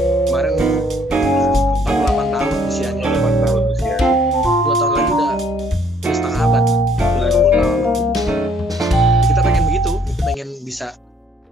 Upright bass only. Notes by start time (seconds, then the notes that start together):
Already playing: C#2
0.58 G#1
1.10 F1
1.22 F#1
1.54 G1
1.87 C#2
2.40 muted upright bass stroke
2.51 D#2
3.15 A#1
3.79 D2
4.43 A2
4.95 muted upright bass stroke
5.07 C2
5.71 F2
6.35 A#1
6.98 F1
7.62 C2
8.26 F2
8.91 A#1
9.54 F1
10.06 A#1
10.19 C#2